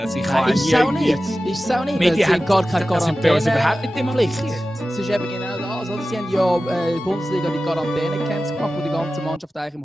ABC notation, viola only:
X:1
M:3/4
L:1/8
Q:1/4=78
K:F#m
V:1 name="Viola"
A, A, A, A, A, A, | C C C C C C | D D D D D D | D D D D D D |]